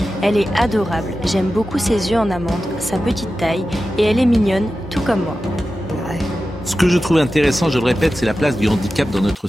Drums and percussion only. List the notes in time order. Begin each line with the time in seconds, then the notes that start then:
0.00 kick, snare, floor tom
0.46 floor tom, mid tom
0.62 kick
0.93 floor tom
1.24 kick, snare, floor tom, mid tom
1.71 mid tom
1.86 kick, floor tom
2.48 kick, snare, floor tom
2.96 floor tom, mid tom
3.11 kick
3.42 floor tom
3.72 kick, snare, floor tom, mid tom
4.04 mid tom
4.20 mid tom
4.35 kick, floor tom
4.97 kick, snare, floor tom
5.44 floor tom, mid tom
5.59 kick
5.90 floor tom
6.20 kick, snare, floor tom, mid tom
6.67 mid tom
6.82 kick, floor tom
7.44 kick, snare, floor tom
7.91 floor tom, mid tom
8.05 kick
8.37 floor tom
8.67 kick, snare, floor tom, mid tom
8.98 mid tom
9.14 mid tom
9.29 kick, floor tom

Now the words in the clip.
Elle est adorable, j'aime beaucoup ses yeux en amande, sa petite taille, et elle est mignonne, tout comme moi. Ce que je trouve intéressant, je le répète, c'est la place du handicap dans notre